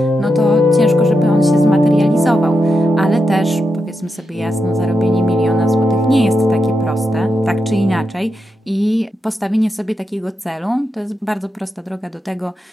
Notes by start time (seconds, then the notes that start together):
Already playing: C3 C5
0.24 D3 F3 D4 B4
1.14 D4
2.12 E3 G#3 E4
4.34 A2 A3 C4 A4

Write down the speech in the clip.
no to ciężko, żeby on się zmaterializował. Ale też, powiedzmy sobie jasno, zarobienie miliona złotych nie jest takie proste, tak czy inaczej. I postawienie sobie takiego celu to jest bardzo prosta droga do tego,